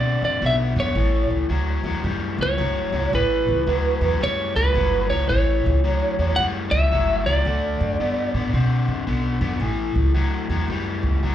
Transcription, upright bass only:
Already playing: B2
0.22 F#2
0.41 B1
0.76 F#2
0.95 A1
1.30 C#2
1.50 D2
1.84 E2
2.04 F#2
2.38 C#2
2.58 G1
2.92 C#2
3.13 A1
3.48 C#2
3.66 D2
4.01 E2
4.21 F#2
4.56 C#2
4.75 G1
5.10 C#2
5.30 A1
5.66 C#2
5.85 D2
6.19 E2
6.38 F#2
6.71 C#2
6.91 G1
7.27 C#2
7.45 D2
7.81 F#2
7.99 G2
8.34 A2
8.53 B2
8.88 F#2
9.07 B1
9.41 F#2
9.60 A1
9.95 C#2
10.15 D2
10.49 E2
10.68 F#2
11.03 C#2
11.22 G1

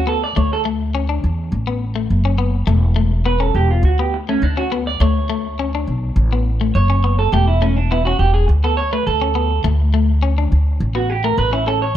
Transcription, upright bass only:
Already playing: D2
0.37 D2
1.24 E2
1.52 A1
2.10 F#1
2.67 E1
3.54 E1
3.83 D2
4.42 D2
5.00 D2
5.87 B1
6.16 A1
6.75 F#1
7.32 E1
8.19 E1
8.49 D2
9.07 D2
9.64 D2
10.52 D2
10.80 A1
11.38 A1

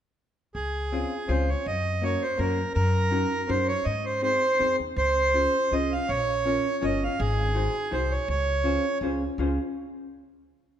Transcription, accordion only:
0.55 G#4
1.29 C5
1.49 C#5
1.67 D#5
2.04 C#5
2.22 C5
2.39 A#4
2.74 A#4
3.49 C5
3.68 C#5
3.85 D#5
4.06 C5
4.23 C5
4.98 C5
5.73 D#5
5.93 F5
6.09 C#5
6.84 D#5
7.04 F5
7.20 G#4
7.93 C5
8.11 C#5
8.30 C#5

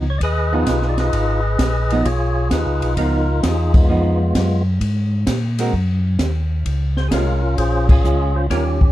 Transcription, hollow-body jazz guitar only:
0.52 F3 B3 D#4
1.92 F3 B3 D#4
2.97 F3 B3 D#4
3.89 F3 B3 D#4
5.59 G#3 C4 F#4 A#4
7.12 G#3 C#4 F4
8.04 G#3 C#4 F4
8.50 D#3 G3 C#4 F4

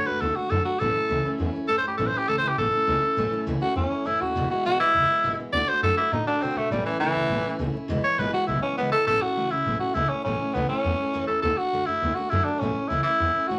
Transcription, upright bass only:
0.06 F#2
0.21 D2
0.36 muted upright bass stroke
0.51 F#2
0.81 A1
0.95 muted upright bass stroke
1.10 C#2
1.25 muted upright bass stroke
1.39 E2
1.54 muted upright bass stroke
1.69 F#2
1.84 G2
1.99 A1
2.14 muted upright bass stroke
2.28 C#2
2.43 C#2
2.58 A1
2.72 muted upright bass stroke
2.87 C#2
3.17 A1
3.32 muted upright bass stroke
3.46 C#2
3.61 muted upright bass stroke
3.76 E2
3.91 muted upright bass stroke
4.05 F#2
4.20 D#2
4.35 E1
4.66 G#1
4.80 G#1
4.94 E1
5.24 G#1
5.38 muted upright bass stroke
5.53 D2
5.67 muted upright bass stroke
5.82 F#2
6.12 A2
6.27 muted upright bass stroke
6.42 B2
6.56 B2
6.70 A1
6.85 muted upright bass stroke
6.99 C#2
7.14 C#2
7.29 A1
7.44 muted upright bass stroke
7.59 C#2
7.74 muted upright bass stroke
7.89 E1
8.18 G#1
8.33 muted upright bass stroke
8.48 B1
8.63 muted upright bass stroke
8.78 C#2
8.92 D2
9.07 A1
9.23 muted upright bass stroke
9.37 C#2
9.51 C#2
9.66 A1
9.81 muted upright bass stroke
9.95 C#2
10.10 muted upright bass stroke
10.25 A1
10.55 C#2
10.69 muted upright bass stroke
10.84 E2
10.99 muted upright bass stroke
11.14 F#2
11.28 E2
11.43 D2
11.58 muted upright bass stroke
11.73 F#2
11.87 F#2
12.02 D2
12.32 F#2
12.61 A1
12.76 muted upright bass stroke
12.90 C#2
13.20 E2
13.49 F#2

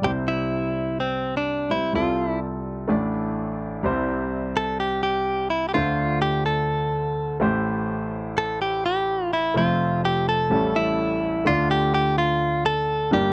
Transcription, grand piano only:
Already playing: D5
0.02 C2 C3 G3 C4 E4 C5
1.70 G3 C4 E4 C5
1.93 C2 C3 G3 C4 F4 A4
2.88 A1 A2 A3 D4 E4 D5
3.83 C2 C3 G3 C4 E4 C5
5.74 D2 D3 A3 D4 F4 C5
7.40 A1 A2 A3 E4 G4 C5
9.54 F1 F2 A3 C4 F4 C5
10.50 A1 A2 G3 C#4 E4 A4
11.45 D2 D3 A3 D4 F4 D5
13.11 G1 G2 A#3 D4 G4 D5

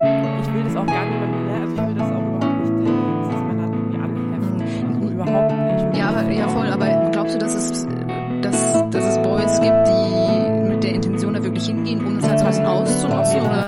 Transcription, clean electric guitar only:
0.03 C#3 A3 C#4 A4
0.26 C#4
0.47 A3
0.68 E3
0.90 B2 B3 E4 G#4
1.11 E4
1.33 B3
1.54 E3
1.76 A2
1.98 B3
2.19 E3
2.43 B3
2.63 A2
2.87 E4
3.08 E3
3.29 B3
3.50 A2
3.73 B3
3.93 E3
4.16 B3
4.37 A2
4.60 E4
4.82 B2
5.03 muted clean electric guitar stroke
5.24 D3
5.48 A3
5.69 F#3
5.92 A3
6.14 A2
6.36 F#4
6.57 C#3
6.78 D3
7.01 E3
7.25 E4
7.44 B3
7.87 B2
8.09 F#4
8.30 B3
8.53 E4
8.72 A2
8.95 B3
9.16 E3
9.40 B3
9.62 A2
9.84 B3
10.05 E3
10.26 B3
10.47 A2
10.69 B3
10.91 E3
11.13 B3
11.33 A2
11.56 E4
11.77 E3
12.00 B3
12.21 D3
12.44 D4
12.64 F#3
13.07 A2
13.31 F#4
13.51 F#3

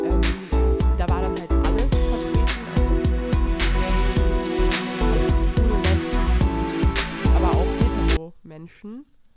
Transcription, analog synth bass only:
0.10 A1
0.52 B1
0.80 B1
1.08 A1
1.50 B1
1.64 F#1
1.78 F1
1.92 E1
2.35 E1
2.77 F#1
3.33 E1
3.61 F#1
3.89 F1
4.17 E1
4.59 E1
5.01 F#1
5.29 F#1
5.57 E1
5.85 E2
6.13 E1
6.27 A#1
6.41 A1
6.83 A1
7.25 B1
7.81 A1
8.09 B1

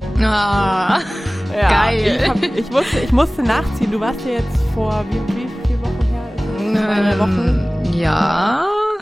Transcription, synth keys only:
0.00 G#3 B3 D#4 F#4 C#5
0.52 G#3 B3 D#4 F#4 A#4
1.08 G#3 C#4 E4 F#4 A#4
1.61 G#3 C#4 E4 F#4 A#4
2.18 G#3 C#4 E4 F#4 A#4
2.91 G#3 C#4 E4 F#4 D#5
3.44 G#3 C#4 E4 F#4 A#4
4.01 G#3 C#4 E4 F#4 A#4
4.54 G#3 C#4 E4 F#4 A#4
5.11 G#3 C#4 E4 F#4 A#4
5.84 G#3 C#4 E4 F#4 D#5
6.37 G#3 C#4 E4 F#4 A#4
6.93 G#3 C#4 E4 F#4 A#4
7.47 G#3 B3 D#4 F#4 A#4
8.03 G#3 B3 D#4 F#4 A#4

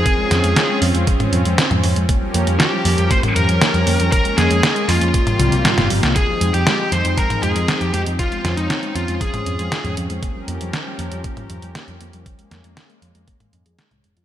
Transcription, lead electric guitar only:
Already playing: G#4
2.60 G4
3.11 C5
3.36 A#4
4.12 A#4
4.38 G#4
4.89 F4
6.16 G#4
6.54 G4
6.92 C5
7.18 A#4
7.43 G#4
7.82 G4
7.94 G4
8.19 F4
8.58 D#4
8.96 F4
9.21 G#4

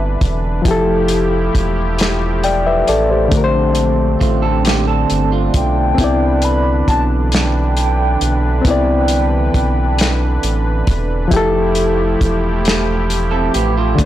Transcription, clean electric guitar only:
4.21 A3 F4
4.42 C4 A4
4.65 A#3 G4
4.88 C4 A4
5.32 A3 F4
13.31 C4 A4
13.54 B3 G4
13.77 A3 F4

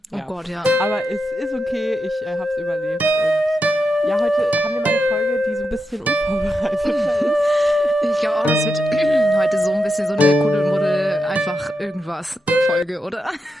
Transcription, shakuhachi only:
0.65 C5
3.02 D#5
3.63 D5
4.86 C5
6.07 D5
8.48 D#5
10.22 D5
10.83 D#5
10.95 D5
11.16 D#5
11.28 D5
12.48 C5

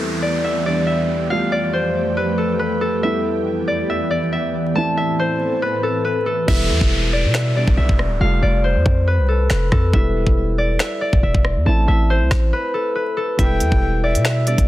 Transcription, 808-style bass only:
6.48 E1
6.70 E2
6.81 E1
7.24 B2
7.68 E1
7.78 B1
7.89 E1
8.11 D1
8.21 F1
8.42 F1
8.75 F2
8.86 F2
9.19 C2
9.50 F1
9.72 F2
9.94 E1
10.27 E1
11.13 E1
11.23 E1
11.35 E1
11.56 E2
11.66 A1
11.88 A1
12.21 C2
12.31 A1
13.39 E1
13.60 E2
13.72 E1
14.15 B2
14.58 E1

